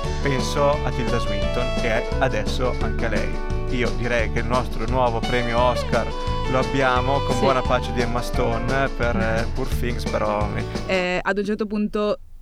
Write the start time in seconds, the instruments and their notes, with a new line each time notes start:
0.03 fingered electric bass D2, steel-string acoustic guitar D3 F#3 A3 D4 F#4, fiddle A4, kick, snare, crash
0.22 steel-string acoustic guitar D4, fiddle B4, snare
0.37 fingered electric bass D2, steel-string acoustic guitar F#3, pedal steel guitar A4 D5, snare, hi-hat pedal
0.57 steel-string acoustic guitar F#4, fiddle A4, snare
0.73 fingered electric bass C#2, steel-string acoustic guitar A2 A3, kick, snare
0.91 steel-string acoustic guitar F#4, fiddle A4, snare
1.07 fingered electric bass B1, steel-string acoustic guitar F#3, fiddle C#5, snare, hi-hat pedal
1.25 steel-string acoustic guitar D4, fiddle D5, snare
1.41 fingered electric bass A1, steel-string acoustic guitar A2 C#4, pedal steel guitar A4 D5, fiddle E5, kick, snare
1.60 steel-string acoustic guitar E4, pedal steel guitar C#5, snare
1.77 steel-string acoustic guitar E3, snare, hi-hat pedal
1.94 upright piano A4, steel-string acoustic guitar A4, snare
2.03 upright piano A#4, snare
2.12 fingered electric bass B1, steel-string acoustic guitar A2 C#4, upright piano B4, kick, snare
2.29 steel-string acoustic guitar A4, snare
2.46 fingered electric bass C#2, steel-string acoustic guitar E3, snare, hi-hat pedal
2.64 steel-string acoustic guitar E4, upright piano A4, snare
2.73 snare
2.81 fingered electric bass D2, steel-string acoustic guitar D3 A3, upright piano F#4, kick, snare
2.98 steel-string acoustic guitar D4, upright piano E4, snare
3.15 steel-string acoustic guitar F#3, upright piano F#4, pedal steel guitar A4 D5, snare, hi-hat pedal
3.33 steel-string acoustic guitar F#4, upright piano F#4, snare
3.50 fingered electric bass A1, steel-string acoustic guitar A2 A3, kick, snare
3.67 steel-string acoustic guitar F#4, snare
3.85 steel-string acoustic guitar F#3, snare, hi-hat pedal
4.02 steel-string acoustic guitar D4, snare
4.11 snare
4.19 fingered electric bass D2, steel-string acoustic guitar D3 A3, kick, snare
4.36 steel-string acoustic guitar D4, snare
4.53 steel-string acoustic guitar F#3, snare, hi-hat pedal
4.71 steel-string acoustic guitar F#4, snare
4.80 snare
4.88 fingered electric bass A1, steel-string acoustic guitar A2 A3, kick, snare
5.05 steel-string acoustic guitar F#4, snare
5.23 steel-string acoustic guitar F#3, fiddle F#5, snare, hi-hat pedal
5.40 steel-string acoustic guitar D4, fiddle D5, snare
5.49 snare
5.58 fingered electric bass D2, steel-string acoustic guitar D3 A3, kick, snare
5.75 steel-string acoustic guitar D4, fiddle A4, snare
5.92 steel-string acoustic guitar F#3, snare, hi-hat pedal
6.10 steel-string acoustic guitar F#4, fiddle B4, snare
6.19 snare
6.27 fingered electric bass A1, steel-string acoustic guitar A2 A3, kick, snare
6.45 steel-string acoustic guitar F#4, fiddle A4, snare
6.62 steel-string acoustic guitar E3, snare, hi-hat pedal
6.78 steel-string acoustic guitar F#3, fiddle B4, snare
6.88 snare
6.96 fingered electric bass G1, steel-string acoustic guitar G2 B3, pedal steel guitar B4 D5, kick, snare
7.14 steel-string acoustic guitar D4, snare
7.30 steel-string acoustic guitar G3, upright piano G5, snare, hi-hat pedal
7.48 steel-string acoustic guitar G4, snare
7.65 fingered electric bass D2, steel-string acoustic guitar D3 B3, upright piano A5, kick, snare
7.82 steel-string acoustic guitar G4, upright piano G5, snare
7.99 steel-string acoustic guitar G3, upright piano F5, snare, hi-hat pedal
8.17 steel-string acoustic guitar D4, upright piano D5, snare
8.26 snare
8.33 fingered electric bass A1, steel-string acoustic guitar A2 E3 C#4 E4 A4, pedal steel guitar A4 D5, upright piano F5, kick, snare
8.51 steel-string acoustic guitar E4, upright piano C5, snare
8.56 pedal steel guitar C#5
8.68 steel-string acoustic guitar E3, upright piano A4, snare, hi-hat pedal
8.85 steel-string acoustic guitar A4, snare
9.02 fingered electric bass E1, steel-string acoustic guitar A2 C#4, kick, snare
9.20 steel-string acoustic guitar A4, snare
9.37 steel-string acoustic guitar E3, snare, hi-hat pedal
9.55 steel-string acoustic guitar E4, snare
9.63 snare
9.71 fingered electric bass D2, steel-string acoustic guitar D3 A3, kick, snare
9.89 steel-string acoustic guitar D4, snare
10.06 steel-string acoustic guitar F#3, pedal steel guitar A4 D5, snare, hi-hat pedal
10.24 steel-string acoustic guitar F#4, snare
10.41 fingered electric bass A1, steel-string acoustic guitar A2 A3, kick, snare
10.58 steel-string acoustic guitar F#4, snare
10.75 steel-string acoustic guitar F#3, snare, hi-hat pedal
10.92 steel-string acoustic guitar D4, snare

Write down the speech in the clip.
penso a Tilda Swinton e adesso anche a lei. Io direi che il nostro nuovo premio Oscar lo abbiamo con Sì. buona pace di Emma Stone per eh, Poor Things, però Eh, ad un certo punto